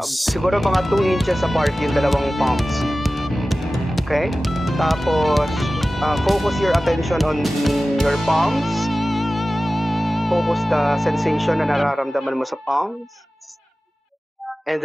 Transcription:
0.28 picked electric bass A1, clean electric guitar A2, kick, floor tom
0.51 picked electric bass A1, clean electric guitar E3
0.63 floor tom
0.75 picked electric bass A1, clean electric guitar E3, lead electric guitar E5, kick
0.85 floor tom
0.97 picked electric bass G2, clean electric guitar B3, lead electric guitar C#5, mid tom
1.20 picked electric bass A1, clean electric guitar E3, lead electric guitar B4, kick
1.31 floor tom
1.43 picked electric bass A1, clean electric guitar A3
1.58 lead electric guitar A4
1.66 picked electric bass A1, clean electric guitar B3, kick, mid tom
1.78 floor tom
1.89 picked electric bass D2, clean electric guitar D3, lead electric guitar A4, mid tom
2.12 picked electric bass D2, kick, floor tom
2.16 clean electric guitar D3, lead electric guitar A4
2.37 picked electric bass D2, clean electric guitar A3
2.47 floor tom
2.59 picked electric bass D2, clean electric guitar D3, lead electric guitar D5, kick
2.69 floor tom
2.81 clean electric guitar D4, mid tom
3.05 picked electric bass D2, clean electric guitar D3, kick
3.17 floor tom
3.30 picked electric bass B1, clean electric guitar A3
3.51 picked electric bass E2, clean electric guitar D4, kick, mid tom
3.62 floor tom
3.74 picked electric bass F1, clean electric guitar F2, mid tom
3.98 picked electric bass F1, clean electric guitar F2, kick, floor tom
4.22 picked electric bass F1, clean electric guitar C3
4.33 floor tom
4.45 picked electric bass F1, clean electric guitar F3, lead electric guitar E5, kick
4.56 floor tom
4.67 picked electric bass D2, clean electric guitar C4, lead electric guitar C5, mid tom
4.91 picked electric bass F1, clean electric guitar F3, lead electric guitar B4, kick
5.02 floor tom
5.15 picked electric bass F1, clean electric guitar A3
5.24 lead electric guitar A4
5.37 picked electric bass F1, clean electric guitar C4, kick, mid tom
5.48 floor tom
5.57 picked electric bass G1, lead electric guitar D5, mid tom
5.61 clean electric guitar G2
5.81 picked electric bass G1, clean electric guitar G2, lead electric guitar B4, kick, floor tom
6.06 picked electric bass G1, clean electric guitar D3
6.17 floor tom
6.28 picked electric bass G1, clean electric guitar E3, lead electric guitar B4, kick, snare
6.40 floor tom
6.53 clean electric guitar B3
6.75 picked electric bass G1, clean electric guitar E3, kick
6.86 floor tom
6.97 picked electric bass E1, clean electric guitar G3
7.20 picked electric bass G#1, clean electric guitar B3, kick, high tom
7.45 clean electric guitar G3, snare
7.55 snare
7.66 picked electric bass A1, clean electric guitar A2 E3 A3 C#4 E4, lead electric guitar A4, kick, snare
7.99 picked electric bass A1, clean electric guitar A2 E3 A3, lead electric guitar A4, kick, crash
8.04 clean electric guitar C#4 E4

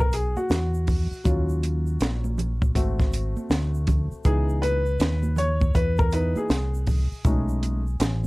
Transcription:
Already playing: fingered electric bass B1, upright piano B3 F#4
0.00 upright piano A#4
0.12 upright piano G#4, closed hi-hat, shaker
0.36 upright piano F#4, muted fingered electric bass stroke, high conga, shaker
0.49 fingered electric bass E2, snare, closed hi-hat, shaker
0.74 shaker
0.87 kick, open hi-hat, low conga, shaker
1.11 muted fingered electric bass stroke, shaker
1.24 fingered electric bass D#2, upright piano F#3 C#4 F4, kick, closed hi-hat, shaker
1.49 shaker
1.63 closed hi-hat, high conga, shaker
1.86 shaker
2.00 fingered electric bass A#1, snare, closed hi-hat, shaker
2.24 high conga, shaker
2.38 closed hi-hat, low conga, shaker
2.62 kick, high conga, shaker
2.75 fingered electric bass G#1, upright piano A3 C4 F#4, kick, closed hi-hat, shaker
2.99 kick, snare, shaker
3.12 closed hi-hat, shaker
3.37 muted fingered electric bass stroke, high conga, shaker
3.50 fingered electric bass D2, snare, closed hi-hat, shaker
3.74 shaker
3.87 kick, closed hi-hat, low conga, shaker
4.12 muted fingered electric bass stroke, shaker
4.24 fingered electric bass C#2, upright piano E3 B3 D#4 G#4, kick, closed hi-hat, shaker
4.49 shaker
4.62 upright piano B4, closed hi-hat, high conga, shaker
4.86 shaker
4.99 fingered electric bass D#2, snare, closed hi-hat, shaker
5.23 high conga, shaker
5.36 upright piano C#5, closed hi-hat, low conga, shaker
5.61 kick, high conga, shaker
5.74 fingered electric bass E2, upright piano B4, kick, closed hi-hat, shaker
5.98 upright piano A#4, kick, shaker
6.11 upright piano E3 B3 D#4 B4, closed hi-hat, shaker
6.36 upright piano G#4, muted fingered electric bass stroke, high conga, shaker
6.49 fingered electric bass C2, snare, closed hi-hat, shaker
6.74 shaker
6.87 kick, open hi-hat, low conga, shaker
7.12 muted fingered electric bass stroke, shaker
7.25 fingered electric bass B1, upright piano G#3 A3 C#4 D#4, kick, closed hi-hat, shaker
7.49 shaker
7.63 closed hi-hat, high conga, shaker
7.87 shaker
8.00 fingered electric bass A1, snare, closed hi-hat, shaker

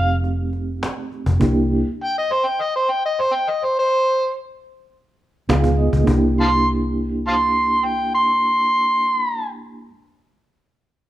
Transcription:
Already playing: fingered electric bass F1, reed electric piano A3 C4 D#4 G4, harmonica F5
0.24 cajon slap
0.53 cajon slap
0.83 cajon slap
1.12 cajon slap
1.26 fingered electric bass F1, cajon bass
1.40 fingered electric bass C2, reed electric piano A#3 D4 E4 G4, cajon bass
2.04 harmonica G5
2.18 harmonica D#5
2.32 harmonica C5
2.47 harmonica G5
2.62 harmonica D#5
2.76 harmonica C5
2.90 harmonica G5
3.06 harmonica D#5
3.21 harmonica C5
3.35 harmonica G5
3.50 harmonica D#5
3.64 harmonica C5
3.79 harmonica C5
5.49 fingered electric bass C#2, reed electric piano B3 D#4 F4 G#4 F5, cajon bass, cajon slap
5.64 cajon bass, cajon slap
5.78 reed electric piano D#5
5.93 fingered electric bass C#2, cajon bass
6.04 fingered electric bass C2, reed electric piano A#3 D4, cajon bass
6.08 reed electric piano E4 G4
6.41 harmonica F5 A5 C6
7.28 harmonica F5 A5 C6
7.85 harmonica G5
8.15 harmonica C6

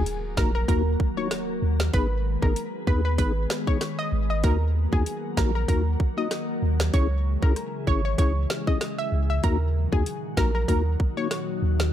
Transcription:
Already playing: ambient pad D#3 F#3 A#3 F#4 A#4, impact
0.06 closed hi-hat
0.37 sub bass A#1, tonewheel organ A#3 D#4 F#4, synth pluck A#4, kick, snare
0.55 synth pluck A#4
0.68 sub bass D#2, tonewheel organ A#3 D#4 F#4, synth pluck A#4, kick, closed hi-hat
1.00 kick
1.17 tonewheel organ A#3 D#4 F#4, synth pluck C#5
1.31 cross-stick, snare, closed hi-hat
1.62 sub bass D#2
1.80 snare
1.93 sub bass G#1, ambient pad G#3 B3 G#4 B4, tonewheel organ B3 D#4 G#4, synth pluck B4, kick, closed hi-hat
2.42 sub bass G#1, tonewheel organ B3 D#4 G#4, synth pluck A#4, kick
2.56 closed hi-hat
2.87 sub bass D#2, tonewheel organ B3 D#4 G#4, synth pluck B4, kick
3.05 synth pluck B4
3.18 sub bass G#1, tonewheel organ B3 D#4 G#4, synth pluck B4, kick, closed hi-hat
3.50 snare
3.67 tonewheel organ B3 D#4 G#4, synth pluck C#5, kick
3.81 cross-stick, snare, closed hi-hat
3.99 synth pluck D#5
4.12 sub bass G#1
4.30 synth pluck D#5
4.43 sub bass D#2, ambient pad D#3 F#3 A#3 F#4 A#4, tonewheel organ A#3 D#4 F#4, synth pluck A#4, kick, closed hi-hat
4.92 sub bass D#2, tonewheel organ A#3 D#4 F#4, synth pluck G#4, kick
5.06 closed hi-hat
5.37 sub bass A#1, tonewheel organ A#3 D#4 F#4, synth pluck A#4, kick, snare
5.55 synth pluck A#4
5.68 sub bass D#2, tonewheel organ A#3 D#4 F#4, synth pluck A#4, kick, closed hi-hat
6.00 kick
6.17 tonewheel organ A#3 D#4 F#4, synth pluck D#5
6.31 cross-stick, snare, closed hi-hat
6.62 sub bass D#2
6.80 snare
6.93 sub bass C#2, ambient pad C#3 E3 G#3 E4 G#4, tonewheel organ C#4 E4 G#4, synth pluck C#5, kick, closed hi-hat
7.42 sub bass C#2, tonewheel organ C#4 E4 G#4, synth pluck A#4, kick
7.56 cross-stick, closed hi-hat
7.87 sub bass G#1, tonewheel organ C#4 E4 G#4, synth pluck C#5, kick
8.05 synth pluck C#5
8.18 sub bass C#2, tonewheel organ C#4 E4 G#4, synth pluck C#5, kick, closed hi-hat
8.50 snare
8.67 tonewheel organ C#4 E4 G#4, synth pluck D#5, kick
8.81 cross-stick, snare, closed hi-hat
8.98 synth pluck E5
9.12 sub bass C#2
9.30 synth pluck E5
9.43 sub bass D#2, ambient pad A#2 D#3 F#3 D#4 F#4, tonewheel organ A#3 D#4 F#4, synth pluck A#4, kick, closed hi-hat
9.92 sub bass D#2, tonewheel organ A#3 D#4 F#4, synth pluck G#4, kick
10.06 closed hi-hat
10.37 sub bass A#1, tonewheel organ A#3 D#4 F#4, synth pluck A#4, kick, snare
10.55 synth pluck A#4
10.68 sub bass D#2, tonewheel organ A#3 D#4 F#4, synth pluck A#4, kick, closed hi-hat
11.00 kick
11.17 tonewheel organ A#3 D#4 F#4, synth pluck C#5
11.31 cross-stick, snare, closed hi-hat
11.62 sub bass D#2
11.80 snare

